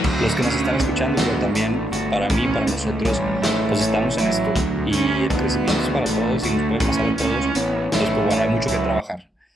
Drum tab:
CC |x-----|------|------|------|
HH |-xxxxx|xxxxxx|xxxxxx|xxxxxx|
SD |---o--|---o--|---o--|---o--|
BD |o-o---|o-o---|o-o---|o-----|